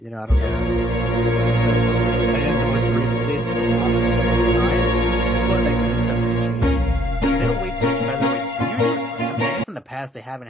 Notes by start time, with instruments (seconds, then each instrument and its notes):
0.31 double bass section A#1, cello section A#2, viola section F3 F4, violin section A#4 C#5, taiko
3.45 double bass section A#1, cello section A#2, viola section F3 F4, violin section A#4 C#5
6.62 double bass section A#1, cello section A#2, viola section C#4, violin section A#4 F5, taiko, sub drop
7.22 cello section A#2, viola section C#4, violin section A#4
7.42 cello section A#2, viola section C#4, violin section A#4
7.81 cello section A#2, viola section C#4, violin section A#4
8.01 cello section A#2, viola section C#4, violin section A#4
8.20 cello section A#2, viola section C#4, violin section A#4
8.60 cello section A#2, viola section C#4, violin section F4
8.79 cello section A#2, viola section C#4, violin section A#4
9.19 cello section A#2, viola section C#4, violin section F4
9.38 cello section A#2, viola section C#4, violin section A#4
9.57 cello section A#2, viola section C#4, violin section A#4